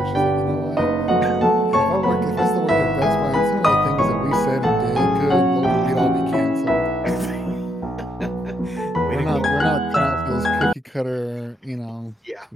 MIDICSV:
0, 0, Header, 1, 2, 480
1, 0, Start_track
1, 0, Key_signature, 4, "major"
1, 0, Tempo, 318302
1, 1199, Time_signature, 3, 2, 24, 8
1, 4560, Tempo, 326975
1, 8880, Tempo, 364742
1, 10320, Tempo, 379747
1, 12720, Tempo, 333519
1, 15268, End_track
2, 0, Start_track
2, 0, Title_t, "Grand piano"
2, 0, Program_c, 0, 0
2, 0, Note_on_c, 0, 31, 59
2, 0, Note_on_c, 0, 71, 67
2, 0, Note_on_c, 0, 79, 65
2, 0, Note_on_c, 0, 83, 88
2, 75, Control_c, 0, 64, 127
2, 204, Note_off_c, 0, 79, 0
2, 210, Note_off_c, 0, 71, 0
2, 226, Note_on_c, 0, 79, 89
2, 230, Note_off_c, 0, 31, 0
2, 230, Note_on_c, 0, 74, 64
2, 232, Note_off_c, 0, 83, 0
2, 236, Note_on_c, 0, 67, 63
2, 241, Note_on_c, 0, 50, 47
2, 249, Note_on_c, 0, 62, 44
2, 254, Note_on_c, 0, 59, 42
2, 673, Note_off_c, 0, 50, 0
2, 677, Note_off_c, 0, 62, 0
2, 680, Note_off_c, 0, 59, 0
2, 717, Note_on_c, 0, 59, 40
2, 719, Note_on_c, 0, 50, 39
2, 723, Note_on_c, 0, 62, 46
2, 743, Control_c, 0, 64, 0
2, 1135, Note_off_c, 0, 74, 0
2, 1138, Note_off_c, 0, 67, 0
2, 1150, Note_off_c, 0, 59, 0
2, 1151, Note_off_c, 0, 50, 0
2, 1153, Note_off_c, 0, 62, 0
2, 1160, Note_on_c, 0, 75, 90
2, 1169, Note_on_c, 0, 63, 68
2, 1186, Note_on_c, 0, 71, 64
2, 1188, Note_on_c, 0, 30, 61
2, 1193, Note_off_c, 0, 79, 0
2, 1464, Control_c, 0, 64, 127
2, 1626, Note_off_c, 0, 63, 0
2, 1629, Note_off_c, 0, 75, 0
2, 1631, Note_on_c, 0, 78, 85
2, 1635, Note_off_c, 0, 71, 0
2, 1651, Note_on_c, 0, 75, 67
2, 1653, Note_on_c, 0, 66, 67
2, 1655, Note_off_c, 0, 30, 0
2, 1657, Note_on_c, 0, 54, 41
2, 1658, Note_on_c, 0, 57, 43
2, 1664, Note_on_c, 0, 59, 47
2, 2108, Note_off_c, 0, 54, 0
2, 2109, Note_off_c, 0, 57, 0
2, 2112, Note_off_c, 0, 59, 0
2, 2118, Note_off_c, 0, 78, 0
2, 2120, Note_off_c, 0, 75, 0
2, 2121, Note_off_c, 0, 66, 0
2, 2129, Note_on_c, 0, 81, 92
2, 2140, Note_on_c, 0, 54, 45
2, 2140, Note_on_c, 0, 57, 44
2, 2141, Note_on_c, 0, 78, 66
2, 2146, Note_on_c, 0, 69, 66
2, 2159, Note_on_c, 0, 59, 47
2, 2189, Control_c, 0, 64, 0
2, 2585, Note_off_c, 0, 54, 0
2, 2585, Note_off_c, 0, 57, 0
2, 2596, Note_off_c, 0, 59, 0
2, 2601, Note_off_c, 0, 78, 0
2, 2603, Note_off_c, 0, 69, 0
2, 2609, Note_off_c, 0, 81, 0
2, 2611, Note_on_c, 0, 85, 104
2, 2629, Note_on_c, 0, 30, 57
2, 2629, Note_on_c, 0, 73, 72
2, 2632, Note_on_c, 0, 81, 81
2, 2960, Control_c, 0, 64, 127
2, 3065, Note_on_c, 0, 83, 80
2, 3081, Note_off_c, 0, 73, 0
2, 3083, Note_off_c, 0, 81, 0
2, 3083, Note_on_c, 0, 71, 62
2, 3094, Note_on_c, 0, 54, 47
2, 3095, Note_on_c, 0, 57, 50
2, 3097, Note_on_c, 0, 78, 55
2, 3101, Note_off_c, 0, 30, 0
2, 3107, Note_off_c, 0, 85, 0
2, 3108, Note_on_c, 0, 59, 47
2, 3546, Note_off_c, 0, 54, 0
2, 3547, Note_off_c, 0, 57, 0
2, 3553, Note_off_c, 0, 59, 0
2, 3555, Note_off_c, 0, 71, 0
2, 3563, Note_off_c, 0, 78, 0
2, 3579, Note_on_c, 0, 81, 92
2, 3582, Note_off_c, 0, 83, 0
2, 3599, Note_on_c, 0, 69, 73
2, 3604, Note_on_c, 0, 78, 72
2, 3609, Note_on_c, 0, 57, 45
2, 3618, Note_on_c, 0, 54, 45
2, 3619, Note_on_c, 0, 59, 49
2, 3626, Control_c, 0, 64, 0
2, 4035, Note_off_c, 0, 57, 0
2, 4040, Note_off_c, 0, 54, 0
2, 4040, Note_off_c, 0, 59, 0
2, 4044, Note_off_c, 0, 69, 0
2, 4046, Note_off_c, 0, 78, 0
2, 4050, Note_on_c, 0, 76, 100
2, 4059, Note_on_c, 0, 64, 70
2, 4067, Note_off_c, 0, 81, 0
2, 4076, Note_on_c, 0, 71, 72
2, 4078, Note_on_c, 0, 32, 66
2, 4340, Control_c, 0, 64, 127
2, 4515, Note_off_c, 0, 64, 0
2, 4524, Note_off_c, 0, 71, 0
2, 4540, Note_off_c, 0, 76, 0
2, 4544, Note_off_c, 0, 32, 0
2, 4550, Note_on_c, 0, 80, 93
2, 4562, Note_on_c, 0, 52, 49
2, 4562, Note_on_c, 0, 76, 69
2, 4573, Note_on_c, 0, 68, 68
2, 4579, Note_on_c, 0, 56, 48
2, 4591, Note_on_c, 0, 59, 52
2, 4998, Note_off_c, 0, 52, 0
2, 5006, Note_off_c, 0, 80, 0
2, 5007, Note_off_c, 0, 56, 0
2, 5012, Note_off_c, 0, 76, 0
2, 5014, Note_off_c, 0, 59, 0
2, 5018, Note_off_c, 0, 68, 0
2, 5018, Note_on_c, 0, 83, 91
2, 5028, Note_on_c, 0, 80, 70
2, 5042, Note_on_c, 0, 52, 43
2, 5043, Note_on_c, 0, 71, 75
2, 5046, Note_on_c, 0, 56, 46
2, 5052, Note_on_c, 0, 59, 49
2, 5064, Control_c, 0, 64, 0
2, 5469, Note_off_c, 0, 52, 0
2, 5470, Note_off_c, 0, 83, 0
2, 5471, Note_off_c, 0, 56, 0
2, 5472, Note_on_c, 0, 87, 115
2, 5474, Note_off_c, 0, 59, 0
2, 5475, Note_off_c, 0, 80, 0
2, 5484, Note_off_c, 0, 71, 0
2, 5484, Note_on_c, 0, 75, 82
2, 5492, Note_on_c, 0, 83, 88
2, 5506, Note_on_c, 0, 32, 68
2, 5778, Control_c, 0, 64, 127
2, 5930, Note_off_c, 0, 75, 0
2, 5934, Note_off_c, 0, 83, 0
2, 5958, Note_off_c, 0, 87, 0
2, 5961, Note_off_c, 0, 32, 0
2, 5970, Note_on_c, 0, 85, 93
2, 5977, Note_on_c, 0, 73, 68
2, 5990, Note_on_c, 0, 52, 50
2, 5990, Note_on_c, 0, 59, 52
2, 5991, Note_on_c, 0, 56, 45
2, 6428, Note_off_c, 0, 52, 0
2, 6428, Note_off_c, 0, 56, 0
2, 6428, Note_off_c, 0, 59, 0
2, 6436, Note_off_c, 0, 73, 0
2, 6455, Note_on_c, 0, 83, 87
2, 6466, Note_off_c, 0, 85, 0
2, 6470, Note_on_c, 0, 71, 68
2, 6473, Note_on_c, 0, 80, 71
2, 6480, Note_on_c, 0, 56, 42
2, 6488, Note_on_c, 0, 52, 47
2, 6489, Note_on_c, 0, 59, 57
2, 6491, Control_c, 0, 64, 0
2, 6906, Note_off_c, 0, 56, 0
2, 6910, Note_off_c, 0, 52, 0
2, 6911, Note_off_c, 0, 59, 0
2, 6915, Note_off_c, 0, 71, 0
2, 6917, Note_off_c, 0, 80, 0
2, 6919, Note_on_c, 0, 81, 92
2, 6928, Note_on_c, 0, 69, 77
2, 6932, Note_on_c, 0, 78, 74
2, 6941, Note_off_c, 0, 83, 0
2, 6941, Note_on_c, 0, 33, 69
2, 7214, Control_c, 0, 64, 127
2, 7382, Note_off_c, 0, 69, 0
2, 7383, Note_off_c, 0, 78, 0
2, 7404, Note_on_c, 0, 80, 90
2, 7407, Note_off_c, 0, 33, 0
2, 7411, Note_off_c, 0, 81, 0
2, 7425, Note_on_c, 0, 49, 45
2, 7425, Note_on_c, 0, 68, 72
2, 7441, Note_on_c, 0, 61, 52
2, 7443, Note_on_c, 0, 54, 46
2, 7864, Note_off_c, 0, 49, 0
2, 7873, Note_off_c, 0, 61, 0
2, 7874, Note_off_c, 0, 54, 0
2, 7878, Note_off_c, 0, 68, 0
2, 7902, Note_off_c, 0, 80, 0
2, 7905, Note_on_c, 0, 78, 89
2, 7922, Note_on_c, 0, 73, 69
2, 7923, Note_on_c, 0, 49, 44
2, 7934, Control_c, 0, 64, 0
2, 7934, Note_on_c, 0, 66, 66
2, 7948, Note_on_c, 0, 54, 43
2, 7949, Note_on_c, 0, 61, 48
2, 8352, Note_off_c, 0, 49, 0
2, 8366, Note_off_c, 0, 54, 0
2, 8366, Note_off_c, 0, 61, 0
2, 8366, Note_off_c, 0, 73, 0
2, 8372, Note_off_c, 0, 66, 0
2, 8389, Note_on_c, 0, 79, 88
2, 8391, Note_off_c, 0, 78, 0
2, 8406, Note_on_c, 0, 76, 61
2, 8416, Note_on_c, 0, 34, 63
2, 8416, Note_on_c, 0, 67, 61
2, 8685, Control_c, 0, 64, 127
2, 8851, Note_off_c, 0, 76, 0
2, 8857, Note_off_c, 0, 67, 0
2, 8875, Note_off_c, 0, 34, 0
2, 8876, Note_off_c, 0, 79, 0
2, 8890, Note_on_c, 0, 78, 86
2, 8901, Note_on_c, 0, 66, 58
2, 8913, Note_on_c, 0, 52, 43
2, 8916, Note_on_c, 0, 49, 40
2, 8916, Note_on_c, 0, 61, 50
2, 9320, Note_off_c, 0, 52, 0
2, 9321, Note_off_c, 0, 61, 0
2, 9322, Note_off_c, 0, 49, 0
2, 9327, Note_off_c, 0, 66, 0
2, 9353, Note_off_c, 0, 78, 0
2, 9354, Note_on_c, 0, 76, 75
2, 9364, Note_on_c, 0, 49, 40
2, 9365, Control_c, 0, 64, 0
2, 9365, Note_on_c, 0, 73, 58
2, 9371, Note_on_c, 0, 64, 54
2, 9372, Note_on_c, 0, 52, 36
2, 9377, Note_on_c, 0, 61, 45
2, 9787, Note_off_c, 0, 49, 0
2, 9787, Note_off_c, 0, 76, 0
2, 9792, Note_off_c, 0, 52, 0
2, 9795, Note_off_c, 0, 61, 0
2, 9797, Note_off_c, 0, 64, 0
2, 9802, Note_off_c, 0, 73, 0
2, 9807, Note_on_c, 0, 76, 89
2, 9817, Note_on_c, 0, 64, 63
2, 9834, Note_on_c, 0, 71, 61
2, 9835, Note_on_c, 0, 35, 54
2, 10110, Control_c, 0, 64, 127
2, 10280, Note_off_c, 0, 64, 0
2, 10289, Note_off_c, 0, 71, 0
2, 10298, Note_on_c, 0, 75, 58
2, 10305, Note_on_c, 0, 63, 42
2, 10309, Note_off_c, 0, 35, 0
2, 10310, Note_off_c, 0, 76, 0
2, 10311, Note_on_c, 0, 54, 41
2, 10314, Note_on_c, 0, 71, 48
2, 10323, Note_on_c, 0, 59, 41
2, 10764, Note_off_c, 0, 54, 0
2, 10771, Note_off_c, 0, 59, 0
2, 10824, Note_on_c, 0, 54, 37
2, 10833, Note_on_c, 0, 59, 42
2, 10840, Control_c, 0, 64, 0
2, 11255, Note_off_c, 0, 54, 0
2, 11260, Note_off_c, 0, 59, 0
2, 11284, Note_on_c, 0, 35, 51
2, 11591, Control_c, 0, 64, 127
2, 11756, Note_on_c, 0, 54, 36
2, 11757, Note_off_c, 0, 35, 0
2, 11758, Note_on_c, 0, 59, 43
2, 12201, Note_off_c, 0, 54, 0
2, 12202, Note_off_c, 0, 59, 0
2, 12252, Note_on_c, 0, 59, 40
2, 12255, Note_on_c, 0, 54, 34
2, 12284, Control_c, 0, 64, 0
2, 12441, Note_off_c, 0, 63, 0
2, 12446, Note_off_c, 0, 71, 0
2, 12474, Note_on_c, 0, 81, 61
2, 12487, Note_on_c, 0, 69, 45
2, 12488, Note_off_c, 0, 75, 0
2, 12668, Note_off_c, 0, 59, 0
2, 12670, Note_off_c, 0, 54, 0
2, 12697, Note_off_c, 0, 69, 0
2, 12707, Note_off_c, 0, 81, 0
2, 12707, Note_on_c, 0, 83, 82
2, 12717, Note_on_c, 0, 40, 59
2, 12724, Note_on_c, 0, 71, 65
2, 13025, Control_c, 0, 64, 127
2, 13180, Note_off_c, 0, 40, 0
2, 13182, Note_on_c, 0, 59, 53
2, 13183, Note_on_c, 0, 56, 45
2, 13389, Note_off_c, 0, 71, 0
2, 13411, Note_on_c, 0, 92, 96
2, 13429, Note_off_c, 0, 83, 0
2, 13431, Note_on_c, 0, 80, 69
2, 13623, Note_off_c, 0, 59, 0
2, 13624, Note_off_c, 0, 56, 0
2, 13644, Note_on_c, 0, 90, 89
2, 13659, Note_off_c, 0, 80, 0
2, 13660, Note_on_c, 0, 52, 42
2, 13665, Note_on_c, 0, 78, 74
2, 13667, Note_off_c, 0, 92, 0
2, 13669, Note_on_c, 0, 56, 45
2, 13684, Note_on_c, 0, 59, 47
2, 13695, Control_c, 0, 64, 0
2, 14093, Note_off_c, 0, 52, 0
2, 14098, Note_off_c, 0, 56, 0
2, 14106, Note_off_c, 0, 59, 0
2, 14110, Note_off_c, 0, 78, 0
2, 14133, Note_off_c, 0, 90, 0
2, 14135, Note_on_c, 0, 88, 101
2, 14162, Note_on_c, 0, 40, 60
2, 14163, Note_on_c, 0, 76, 74
2, 14460, Control_c, 0, 64, 127
2, 14619, Note_off_c, 0, 40, 0
2, 14647, Note_on_c, 0, 59, 51
2, 14650, Note_on_c, 0, 56, 44
2, 14829, Note_off_c, 0, 76, 0
2, 14865, Note_off_c, 0, 88, 0
2, 14865, Note_on_c, 0, 92, 96
2, 14869, Note_on_c, 0, 80, 69
2, 15081, Note_off_c, 0, 59, 0
2, 15082, Note_off_c, 0, 56, 0
2, 15097, Note_on_c, 0, 90, 92
2, 15100, Note_off_c, 0, 80, 0
2, 15115, Note_off_c, 0, 92, 0
2, 15121, Note_on_c, 0, 78, 73
2, 15125, Note_on_c, 0, 56, 45
2, 15127, Note_on_c, 0, 52, 50
2, 15131, Control_c, 0, 64, 0
2, 15139, Note_on_c, 0, 59, 50
2, 15268, Note_off_c, 0, 52, 0
2, 15268, Note_off_c, 0, 56, 0
2, 15268, Note_off_c, 0, 59, 0
2, 15268, Note_off_c, 0, 78, 0
2, 15268, Note_off_c, 0, 90, 0
2, 15268, End_track
0, 0, End_of_file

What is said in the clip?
It's just like you know what, and if I worked, if I still worked at Best Buy, some of the things that we said and did, good lord, we'd all be canceled. we are didn't go- we're not cut out for this cookie cutter, you know, yeah,